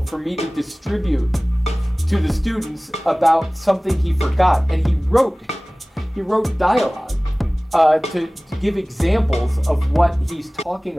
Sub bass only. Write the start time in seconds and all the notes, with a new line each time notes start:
1.02 A#1
1.98 D#2
2.30 D#1
3.90 C#2
5.01 C#2
7.09 F#1
7.41 D#1
9.00 C#2
10.12 C#2